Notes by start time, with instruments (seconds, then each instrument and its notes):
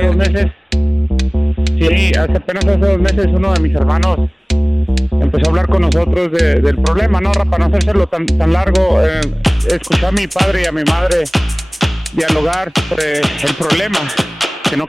0.01 analog synth bass D2
0.25 closed hi-hat
0.39 analog synth bass D2
0.72 analog synth bass D2, closed hi-hat
1.10 analog synth bass C2
1.19 closed hi-hat
1.34 analog synth bass D2
1.57 analog synth bass D2
1.67 closed hi-hat
1.90 analog synth bass D2
2.14 closed hi-hat
2.28 analog synth bass D2
2.61 analog synth bass D2, closed hi-hat
2.99 analog synth bass C2
3.08 closed hi-hat
3.23 analog synth bass D2
3.46 analog synth bass D2
3.56 closed hi-hat
3.79 analog synth bass D2
4.03 closed hi-hat
4.17 analog synth bass D2
4.50 analog synth bass D2, closed hi-hat
4.88 analog synth bass C2
4.97 closed hi-hat
5.12 analog synth bass D2
5.35 analog synth bass D2
5.45 closed hi-hat
5.68 analog synth bass D2
5.92 closed hi-hat
6.06 analog synth bass D2
6.39 analog synth bass D2, closed hi-hat
6.77 analog synth bass C2
6.86 closed hi-hat
7.00 analog synth bass D2
7.24 analog synth bass D2
7.34 closed hi-hat
7.57 analog synth bass D2
7.81 closed hi-hat
7.95 analog synth bass D2
8.28 analog synth bass D2, closed hi-hat
8.66 analog synth bass C2
8.75 closed hi-hat
8.89 analog synth bass D2
9.13 analog synth bass D1
9.22 closed hi-hat
9.46 kick, clap, shaker
9.60 shaker
9.70 closed hi-hat, shaker
9.84 shaker
9.93 kick, clap
10.17 closed hi-hat, shaker
10.31 shaker
10.41 kick, clap, shaker
10.64 closed hi-hat
10.88 kick, clap, shaker
11.11 closed hi-hat, shaker
11.26 shaker
11.35 kick, clap, shaker
11.49 shaker
11.59 closed hi-hat, shaker
11.73 shaker
11.82 kick, clap
12.06 closed hi-hat, shaker
12.20 shaker
12.30 kick, clap, shaker
12.53 closed hi-hat
12.77 kick, clap, shaker
13.01 closed hi-hat, shaker
13.15 shaker
13.24 kick, clap, shaker
13.38 shaker
13.48 clap, closed hi-hat, shaker
13.62 shaker
13.71 kick, clap
13.95 clap, closed hi-hat, shaker
14.09 shaker
14.19 kick, clap, shaker
14.42 clap, closed hi-hat
14.66 kick, clap, shaker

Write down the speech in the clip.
dos meses, sí, hace apenas hace dos meses uno de mis hermanos empezó a hablar con nosotros de- del problema, ¿no? Para no hacérselo tan, tan largo, eh, escuchó a mi padre y a mi madre dialogar sobre el problema, que no